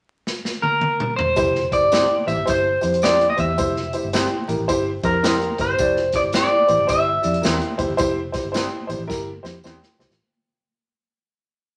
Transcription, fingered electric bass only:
0, 0, Header, 1, 2, 480
1, 0, Start_track
1, 0, Tempo, 551978
1, 1195, Time_signature, 4, 2, 24, 8
1, 10227, End_track
2, 0, Start_track
2, 0, Title_t, "Fingered electric bass"
2, 0, Program_c, 0, 33
2, 1194, Note_on_c, 0, 29, 98
2, 1587, Note_off_c, 0, 29, 0
2, 1587, Note_on_c, 0, 31, 78
2, 1785, Note_off_c, 0, 31, 0
2, 1976, Note_on_c, 0, 33, 81
2, 2051, Note_off_c, 0, 33, 0
2, 2065, Note_on_c, 0, 31, 76
2, 2140, Note_off_c, 0, 31, 0
2, 2153, Note_on_c, 0, 31, 85
2, 2403, Note_off_c, 0, 31, 0
2, 2464, Note_on_c, 0, 41, 95
2, 2858, Note_off_c, 0, 41, 0
2, 2935, Note_on_c, 0, 40, 89
2, 3116, Note_on_c, 0, 29, 95
2, 3129, Note_off_c, 0, 40, 0
2, 3439, Note_off_c, 0, 29, 0
2, 3517, Note_on_c, 0, 31, 92
2, 3712, Note_off_c, 0, 31, 0
2, 3902, Note_on_c, 0, 33, 86
2, 3975, Note_off_c, 0, 33, 0
2, 3996, Note_on_c, 0, 33, 85
2, 4067, Note_off_c, 0, 33, 0
2, 4075, Note_on_c, 0, 31, 87
2, 4324, Note_off_c, 0, 31, 0
2, 4378, Note_on_c, 0, 41, 99
2, 4773, Note_off_c, 0, 41, 0
2, 4853, Note_on_c, 0, 31, 84
2, 5003, Note_off_c, 0, 31, 0
2, 5033, Note_on_c, 0, 29, 98
2, 5424, Note_off_c, 0, 29, 0
2, 5424, Note_on_c, 0, 31, 83
2, 5622, Note_off_c, 0, 31, 0
2, 5819, Note_on_c, 0, 33, 84
2, 5892, Note_off_c, 0, 33, 0
2, 5910, Note_on_c, 0, 31, 83
2, 5982, Note_off_c, 0, 31, 0
2, 5992, Note_on_c, 0, 31, 92
2, 6241, Note_off_c, 0, 31, 0
2, 6303, Note_on_c, 0, 41, 101
2, 6447, Note_off_c, 0, 41, 0
2, 6483, Note_on_c, 0, 40, 102
2, 6603, Note_off_c, 0, 40, 0
2, 6775, Note_on_c, 0, 29, 83
2, 6849, Note_off_c, 0, 29, 0
2, 6862, Note_on_c, 0, 31, 86
2, 6937, Note_off_c, 0, 31, 0
2, 6956, Note_on_c, 0, 29, 99
2, 7275, Note_off_c, 0, 29, 0
2, 7346, Note_on_c, 0, 31, 85
2, 7542, Note_off_c, 0, 31, 0
2, 7731, Note_on_c, 0, 33, 89
2, 7806, Note_off_c, 0, 33, 0
2, 7817, Note_on_c, 0, 33, 79
2, 7893, Note_off_c, 0, 33, 0
2, 7908, Note_on_c, 0, 31, 90
2, 8157, Note_off_c, 0, 31, 0
2, 8211, Note_on_c, 0, 41, 101
2, 8359, Note_off_c, 0, 41, 0
2, 8390, Note_on_c, 0, 40, 97
2, 8515, Note_off_c, 0, 40, 0
2, 8687, Note_on_c, 0, 36, 97
2, 8763, Note_off_c, 0, 36, 0
2, 8782, Note_on_c, 0, 33, 84
2, 8856, Note_off_c, 0, 33, 0
2, 10227, End_track
0, 0, End_of_file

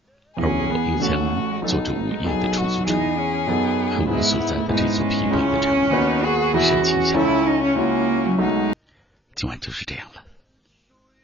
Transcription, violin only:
0, 0, Header, 1, 2, 480
1, 0, Start_track
1, 0, Key_signature, 4, "major"
1, 0, Tempo, 629591
1, 296, Time_signature, 2, 2, 24, 8
1, 1255, Tempo, 613497
1, 6055, Tempo, 632911
1, 6777, End_track
2, 0, Start_track
2, 0, Title_t, "Violin"
2, 0, Program_c, 0, 40
2, 298, Note_on_c, 0, 68, 44
2, 779, Note_on_c, 0, 66, 41
2, 791, Note_off_c, 0, 68, 0
2, 1255, Note_off_c, 0, 66, 0
2, 1260, Note_on_c, 0, 63, 42
2, 1741, Note_on_c, 0, 68, 48
2, 1753, Note_off_c, 0, 63, 0
2, 1985, Note_on_c, 0, 66, 41
2, 1997, Note_off_c, 0, 68, 0
2, 2218, Note_off_c, 0, 66, 0
2, 2223, Note_on_c, 0, 68, 52
2, 3153, Note_off_c, 0, 68, 0
2, 3172, Note_on_c, 0, 64, 53
2, 3637, Note_off_c, 0, 64, 0
2, 3649, Note_on_c, 0, 63, 48
2, 3887, Note_off_c, 0, 63, 0
2, 3893, Note_on_c, 0, 61, 54
2, 4614, Note_on_c, 0, 63, 57
2, 4625, Note_off_c, 0, 61, 0
2, 4853, Note_on_c, 0, 66, 61
2, 4864, Note_off_c, 0, 63, 0
2, 5092, Note_off_c, 0, 66, 0
2, 5097, Note_on_c, 0, 64, 62
2, 5331, Note_off_c, 0, 64, 0
2, 5334, Note_on_c, 0, 61, 61
2, 6508, Note_off_c, 0, 61, 0
2, 6531, Note_on_c, 0, 63, 51
2, 6777, Note_off_c, 0, 63, 0
2, 6777, End_track
0, 0, End_of_file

